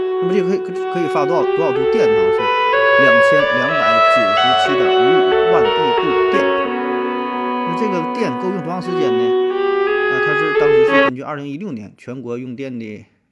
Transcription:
0, 0, Header, 1, 2, 480
1, 0, Start_track
1, 0, Key_signature, 2, "minor"
1, 0, Tempo, 688073
1, 527, Time_signature, 6, 3, 24, 8
1, 995, Tempo, 650759
1, 4355, Tempo, 715990
1, 6275, Tempo, 684932
1, 7848, End_track
2, 0, Start_track
2, 0, Title_t, "Viola"
2, 0, Program_c, 0, 41
2, 0, Note_on_c, 0, 66, 59
2, 259, Note_off_c, 0, 66, 0
2, 528, Note_on_c, 0, 66, 63
2, 967, Note_off_c, 0, 66, 0
2, 994, Note_on_c, 0, 67, 56
2, 1232, Note_off_c, 0, 67, 0
2, 1234, Note_on_c, 0, 69, 67
2, 1719, Note_off_c, 0, 69, 0
2, 1719, Note_on_c, 0, 71, 69
2, 1956, Note_off_c, 0, 71, 0
2, 1957, Note_on_c, 0, 73, 74
2, 2443, Note_off_c, 0, 73, 0
2, 2448, Note_on_c, 0, 74, 71
2, 2682, Note_on_c, 0, 76, 86
2, 2686, Note_off_c, 0, 74, 0
2, 3146, Note_off_c, 0, 76, 0
2, 3165, Note_on_c, 0, 78, 85
2, 3397, Note_off_c, 0, 78, 0
2, 3397, Note_on_c, 0, 66, 79
2, 3862, Note_off_c, 0, 66, 0
2, 3864, Note_on_c, 0, 69, 72
2, 4107, Note_off_c, 0, 69, 0
2, 4111, Note_on_c, 0, 70, 68
2, 4354, Note_on_c, 0, 66, 77
2, 4356, Note_off_c, 0, 70, 0
2, 4587, Note_off_c, 0, 66, 0
2, 4590, Note_on_c, 0, 61, 65
2, 4828, Note_off_c, 0, 61, 0
2, 4833, Note_on_c, 0, 59, 62
2, 6015, Note_off_c, 0, 59, 0
2, 6284, Note_on_c, 0, 66, 66
2, 6726, Note_off_c, 0, 66, 0
2, 6754, Note_on_c, 0, 67, 66
2, 6982, Note_off_c, 0, 67, 0
2, 6990, Note_on_c, 0, 68, 74
2, 7468, Note_on_c, 0, 69, 83
2, 7473, Note_off_c, 0, 68, 0
2, 7716, Note_off_c, 0, 69, 0
2, 7716, Note_on_c, 0, 61, 94
2, 7834, Note_off_c, 0, 61, 0
2, 7848, End_track
0, 0, End_of_file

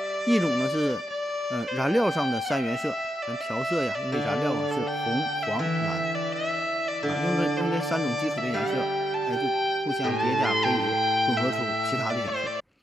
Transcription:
0, 0, Header, 1, 3, 480
1, 0, Start_track
1, 0, Tempo, 728155
1, 741, Time_signature, 2, 2, 24, 8
1, 741, Tempo, 754717
1, 2661, Tempo, 726392
1, 4581, Tempo, 755668
1, 6021, Tempo, 733496
1, 8175, End_track
2, 0, Start_track
2, 0, Title_t, "Erhu"
2, 0, Program_c, 0, 110
2, 0, Note_on_c, 0, 74, 93
2, 723, Note_off_c, 0, 74, 0
2, 727, Note_on_c, 0, 74, 81
2, 1093, Note_on_c, 0, 72, 66
2, 1103, Note_off_c, 0, 74, 0
2, 1214, Note_off_c, 0, 72, 0
2, 1217, Note_on_c, 0, 79, 80
2, 1588, Note_on_c, 0, 76, 64
2, 1598, Note_off_c, 0, 79, 0
2, 1705, Note_off_c, 0, 76, 0
2, 1709, Note_on_c, 0, 76, 82
2, 2074, Note_on_c, 0, 74, 73
2, 2084, Note_off_c, 0, 76, 0
2, 2192, Note_on_c, 0, 76, 79
2, 2202, Note_off_c, 0, 74, 0
2, 2538, Note_on_c, 0, 74, 67
2, 2547, Note_off_c, 0, 76, 0
2, 2659, Note_off_c, 0, 74, 0
2, 2664, Note_on_c, 0, 74, 77
2, 3035, Note_on_c, 0, 69, 76
2, 3045, Note_off_c, 0, 74, 0
2, 3146, Note_on_c, 0, 79, 89
2, 3156, Note_off_c, 0, 69, 0
2, 3510, Note_on_c, 0, 76, 75
2, 3520, Note_off_c, 0, 79, 0
2, 3629, Note_off_c, 0, 76, 0
2, 3633, Note_on_c, 0, 76, 84
2, 3987, Note_on_c, 0, 74, 77
2, 3997, Note_off_c, 0, 76, 0
2, 4102, Note_on_c, 0, 76, 91
2, 4112, Note_off_c, 0, 74, 0
2, 4469, Note_on_c, 0, 74, 78
2, 4479, Note_off_c, 0, 76, 0
2, 4585, Note_off_c, 0, 74, 0
2, 4588, Note_on_c, 0, 74, 81
2, 4912, Note_on_c, 0, 72, 50
2, 4922, Note_off_c, 0, 74, 0
2, 4938, Note_on_c, 0, 69, 75
2, 4947, Note_off_c, 0, 72, 0
2, 5057, Note_on_c, 0, 74, 91
2, 5066, Note_off_c, 0, 69, 0
2, 5424, Note_on_c, 0, 76, 72
2, 5433, Note_off_c, 0, 74, 0
2, 5543, Note_on_c, 0, 79, 72
2, 5552, Note_off_c, 0, 76, 0
2, 5910, Note_on_c, 0, 81, 81
2, 5919, Note_off_c, 0, 79, 0
2, 6025, Note_off_c, 0, 81, 0
2, 6032, Note_on_c, 0, 79, 88
2, 6363, Note_off_c, 0, 79, 0
2, 6401, Note_on_c, 0, 79, 75
2, 6517, Note_on_c, 0, 81, 86
2, 6527, Note_off_c, 0, 79, 0
2, 6765, Note_on_c, 0, 84, 94
2, 6775, Note_off_c, 0, 81, 0
2, 6890, Note_on_c, 0, 79, 85
2, 6900, Note_off_c, 0, 84, 0
2, 6999, Note_off_c, 0, 79, 0
2, 7006, Note_on_c, 0, 79, 98
2, 7366, Note_on_c, 0, 76, 86
2, 7376, Note_off_c, 0, 79, 0
2, 7474, Note_off_c, 0, 76, 0
2, 7481, Note_on_c, 0, 76, 89
2, 7844, Note_on_c, 0, 74, 82
2, 7854, Note_off_c, 0, 76, 0
2, 7965, Note_on_c, 0, 72, 91
2, 7975, Note_off_c, 0, 74, 0
2, 8081, Note_on_c, 0, 74, 83
2, 8090, Note_off_c, 0, 72, 0
2, 8175, Note_off_c, 0, 74, 0
2, 8175, End_track
3, 0, Start_track
3, 0, Title_t, "Guzheng"
3, 0, Program_c, 1, 107
3, 0, Note_on_c, 1, 55, 53
3, 257, Note_off_c, 1, 55, 0
3, 2648, Note_on_c, 1, 50, 52
3, 3618, Note_on_c, 1, 52, 56
3, 4100, Note_off_c, 1, 50, 0
3, 4567, Note_on_c, 1, 50, 53
3, 5046, Note_off_c, 1, 52, 0
3, 5527, Note_on_c, 1, 55, 54
3, 6015, Note_off_c, 1, 50, 0
3, 6495, Note_on_c, 1, 45, 57
3, 6981, Note_off_c, 1, 55, 0
3, 7935, Note_off_c, 1, 45, 0
3, 8175, End_track
0, 0, End_of_file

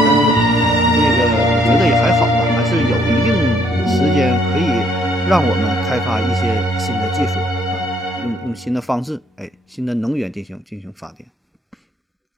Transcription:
0, 0, Header, 1, 5, 480
1, 0, Start_track
1, 0, Key_signature, 6, "major"
1, 0, Tempo, 1010101
1, 168, Time_signature, 3, 2, 24, 8
1, 654, Tempo, 1113173
1, 1134, Tempo, 1239669
1, 2574, Tempo, 1224490
1, 4262, End_track
2, 0, Start_track
2, 0, Title_t, "Violin section"
2, 0, Program_c, 0, 48
2, 0, Note_on_c, 0, 83, 64
2, 165, Note_on_c, 0, 82, 54
2, 168, Note_off_c, 0, 83, 0
2, 648, Note_on_c, 0, 77, 48
2, 652, Note_off_c, 0, 82, 0
2, 1121, Note_off_c, 0, 77, 0
2, 1128, Note_on_c, 0, 74, 40
2, 1610, Note_off_c, 0, 74, 0
2, 1614, Note_on_c, 0, 78, 34
2, 3331, Note_off_c, 0, 78, 0
2, 4262, End_track
3, 0, Start_track
3, 0, Title_t, "Viola section"
3, 0, Program_c, 1, 48
3, 0, Note_on_c, 1, 62, 52
3, 0, Note_on_c, 1, 69, 48
3, 167, Note_off_c, 1, 69, 0
3, 170, Note_on_c, 1, 70, 45
3, 1487, Note_off_c, 1, 62, 0
3, 1488, Note_off_c, 1, 70, 0
3, 1615, Note_on_c, 1, 61, 35
3, 1615, Note_on_c, 1, 70, 33
3, 3332, Note_off_c, 1, 61, 0
3, 3332, Note_off_c, 1, 70, 0
3, 4262, End_track
4, 0, Start_track
4, 0, Title_t, "Grand piano"
4, 0, Program_c, 2, 0
4, 0, Control_c, 2, 64, 127
4, 0, Note_on_c, 2, 38, 37
4, 0, Note_on_c, 2, 45, 27
4, 0, Note_on_c, 2, 57, 30
4, 0, Note_on_c, 2, 66, 30
4, 0, Note_on_c, 2, 74, 37
4, 54, Note_off_c, 2, 45, 0
4, 54, Note_on_c, 2, 45, 29
4, 123, Note_off_c, 2, 57, 0
4, 151, Note_off_c, 2, 38, 0
4, 168, Note_off_c, 2, 45, 0
4, 171, Note_on_c, 2, 34, 35
4, 177, Control_c, 2, 64, 0
4, 179, Note_off_c, 2, 66, 0
4, 180, Note_off_c, 2, 74, 0
4, 273, Control_c, 2, 64, 127
4, 290, Note_on_c, 2, 41, 29
4, 415, Note_on_c, 2, 58, 27
4, 481, Note_off_c, 2, 41, 0
4, 537, Note_on_c, 2, 65, 26
4, 608, Note_off_c, 2, 58, 0
4, 656, Note_on_c, 2, 74, 27
4, 727, Note_off_c, 2, 65, 0
4, 773, Note_on_c, 2, 65, 27
4, 842, Note_off_c, 2, 74, 0
4, 889, Note_on_c, 2, 74, 28
4, 962, Note_off_c, 2, 65, 0
4, 1011, Note_on_c, 2, 65, 24
4, 1084, Note_off_c, 2, 74, 0
4, 1135, Note_on_c, 2, 58, 24
4, 1203, Note_off_c, 2, 65, 0
4, 1252, Note_on_c, 2, 41, 22
4, 1321, Note_off_c, 2, 58, 0
4, 1367, Note_on_c, 2, 58, 23
4, 1444, Note_off_c, 2, 41, 0
4, 1487, Note_on_c, 2, 41, 18
4, 1563, Note_off_c, 2, 58, 0
4, 1598, Note_off_c, 2, 34, 0
4, 1608, Note_on_c, 2, 42, 20
4, 1610, Note_off_c, 2, 41, 0
4, 1622, Control_c, 2, 64, 0
4, 1638, Note_on_c, 2, 54, 22
4, 1663, Note_on_c, 2, 58, 22
4, 1691, Note_on_c, 2, 66, 22
4, 1718, Note_on_c, 2, 73, 22
4, 1723, Control_c, 2, 64, 127
4, 1744, Note_on_c, 2, 78, 23
4, 3325, Note_off_c, 2, 42, 0
4, 3355, Note_off_c, 2, 54, 0
4, 3381, Note_off_c, 2, 58, 0
4, 3409, Note_off_c, 2, 66, 0
4, 3436, Note_off_c, 2, 73, 0
4, 3463, Note_off_c, 2, 78, 0
4, 4262, End_track
5, 0, Start_track
5, 0, Title_t, "Cello section"
5, 0, Program_c, 3, 48
5, 0, Note_on_c, 3, 50, 42
5, 149, Note_off_c, 3, 50, 0
5, 169, Note_on_c, 3, 46, 40
5, 1503, Note_off_c, 3, 46, 0
5, 1611, Note_on_c, 3, 42, 30
5, 3328, Note_off_c, 3, 42, 0
5, 4262, End_track
0, 0, End_of_file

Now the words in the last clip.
但是这个我觉得也还好吧，还是有一定时间可以让我们开发一些新的技术，用用新的方式，哎，新的能源进行进行发电。